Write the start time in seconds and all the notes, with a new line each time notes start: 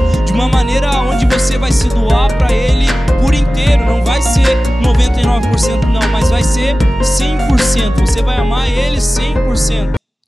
Already playing: D#2 G#2 G#3 A#3 C4 G#4 C5 A#5
0.14 G#1 D#3, kick, closed hi-hat
0.34 C4
0.53 F#1 F#2 F#3 C#4 A#4 A#5, kick, closed hi-hat
0.72 F#2 C5
0.92 F#3 C#5 F#5, closed hi-hat
1.11 A#3 F5, open hi-hat
1.22 F#1, kick
1.31 F#2 C5, clap, closed hi-hat
1.51 F#2 C#5, closed hi-hat
1.61 A#1
1.70 F#1 C#3 A#4, kick, closed hi-hat
1.81 kick, cross-stick
1.90 C#4, closed hi-hat
2.10 F1 F2 F3 D#4 G#4 D#5, kick, closed hi-hat
2.29 F2 A#4, closed hi-hat
2.40 F1, kick
2.49 F3 C5 F5, closed hi-hat
2.68 F1 G#3 D#5, kick
2.88 F2 A#4, clap, closed hi-hat
3.08 F1 F2 C5, kick, closed hi-hat
3.27 F1 D#3, kick, closed hi-hat
3.47 C4
3.66 A#1 A#2 A#3 F4 A#4 C#5 F5, kick, closed hi-hat
3.86 A#2 C5
4.06 F3 C#5 A#5, closed hi-hat
4.25 A#3 F5, closed hi-hat
4.36 A#1, kick
4.45 A#2 C5, clap, closed hi-hat
4.64 A#2 C#5, closed hi-hat
4.84 A#1 C#3 A#4 G#5, kick, closed hi-hat
4.95 kick, cross-stick
5.03 C2 C#4 F#5, closed hi-hat
5.14 A#1
5.23 G#1 G#2 C4 G#4 G#5, kick, closed hi-hat
5.42 G#2 A#4, closed hi-hat
5.54 G#1, kick
5.62 G#3 C5 A#5, closed hi-hat
5.73 A#1
5.82 G#1 A#3 D#5, kick
6.02 G#2 A#4, clap, closed hi-hat
6.21 D#2 G#2 C5, kick, closed hi-hat
6.41 G#1 D#3, kick, closed hi-hat
6.61 C4
6.80 F#1 F#2 F#3 C#4 A#4 A#5, kick, closed hi-hat
7.00 F#2 C5
7.19 F#3 C#5 F#5, closed hi-hat
7.39 A#3 F5, open hi-hat
7.50 F#1, kick
7.59 F#2 C5, clap, closed hi-hat
7.78 F#2 C#5, closed hi-hat
7.89 A#1
7.97 F#1 C#3 A#4, kick, closed hi-hat
8.08 kick, cross-stick
8.18 C#4, closed hi-hat
8.37 F1 F2 F3 D#4 G#4
8.57 F2 A#4
8.67 F1
8.76 F3 C5
8.96 F1 G#3 D#5
9.16 F2 A#4
9.35 F1 F2 C5
9.55 F1 D#3
9.75 C4
9.94 A#2